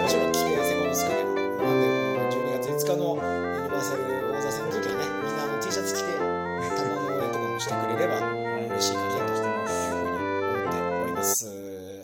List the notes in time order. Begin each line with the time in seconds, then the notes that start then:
0.04 E2 C4 G4 C5 E5
0.08 E2 C5
0.33 F5
0.47 G5
0.55 D4 F4 A4 D5
0.59 F2 D5
0.85 E5
0.98 F5
1.06 B3 F4 G4 E5
1.11 G2 B4
1.36 D5
1.59 C4 E4 G4
1.63 C3 C5 D5
2.15 B2 C5
2.67 D3
3.14 A3 C4 F4
3.19 F2 F5
3.44 G4
3.58 A4
3.69 G2 F4 A5
3.95 A4
4.09 A#4
4.20 A2 A4
4.33 G4
4.59 F4
4.65 A#3 C4
4.70 G2 E4 G5
4.94 D4
5.21 A2 C4
5.47 F4
5.70 G2 E4 E5
5.95 G4
6.16 A3 C4 F4 A4 F5
6.21 F2
6.45 A#4
6.58 C5
6.70 G2 A4
6.96 C5
7.09 E5
7.20 A#2 D5 G5
7.34 C5
7.59 A#4
7.66 A2 A3 C4 F4 A4 F5
7.71 A2
7.96 G4
8.20 A#2 F4
8.45 A#4
8.69 G2 A4 F5
8.94 C5
9.15 A2 A3 C4 E4 E5
9.19 A2 A4
9.43 B4
9.57 C5
9.66 F2 A4
9.92 B4
10.05 C5
10.16 G2 B4 D5
10.41 A4
10.55 G4
10.63 A3 C4 F4 A4
10.67 F2 C5
10.91 B4
11.03 C5
11.15 G2 A4 F5